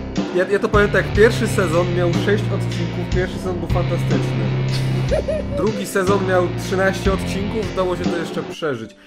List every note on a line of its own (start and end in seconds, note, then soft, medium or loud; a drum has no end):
0.00 0.14 C1 medium
0.00 7.00 C3 medium
0.00 3.07 G3 medium
0.00 7.00 C4 medium
0.16 snare loud
0.16 ride medium
0.74 1.12 D1 medium
0.74 1.14 D2 loud
0.74 kick loud
0.74 ride medium
0.96 snare soft
1.15 2.10 C1 medium
1.15 2.12 C2 loud
1.15 kick loud
1.15 ride medium
1.73 ride medium
2.13 3.08 A#1 medium
2.13 3.11 A#2 loud
2.13 snare loud
2.13 ride medium
2.71 ride medium
3.11 3.66 C1 medium
3.11 3.59 C2 medium
3.11 8.55 F3 medium
3.11 kick medium
3.11 ride loud
3.70 5.05 C1 medium
3.70 5.08 C2 loud
3.70 kick loud
3.70 ride medium
4.10 snare loud
4.10 ride medium
4.41 snare soft
4.68 ride medium
4.91 snare soft
5.08 5.63 C1 medium
5.08 5.55 C2 medium
5.08 kick medium
5.08 ride medium
5.67 muted distorted electric guitar stroke medium
5.67 muted fingered electric bass stroke soft
5.67 ride medium
6.07 7.01 A#1 medium
6.07 7.05 A#2 loud
6.07 snare loud
6.07 ride medium
6.64 ride medium
7.05 7.59 F1 loud
7.05 7.62 F2 loud
7.05 8.55 C4 medium
7.05 8.55 G4 medium
7.05 kick loud
7.05 ride medium
7.62 8.01 F1 medium
7.62 7.96 F2 medium
7.62 ride medium
8.04 snare loud
8.04 ride medium
8.35 snare soft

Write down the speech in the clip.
ja, ja to powiem tak, pierwszy sezon miał 6 odcinków, pierwszy sezon był fantastyczny. Drugi sezon miał 13 odcinków, dało się to jeszcze przeżyć.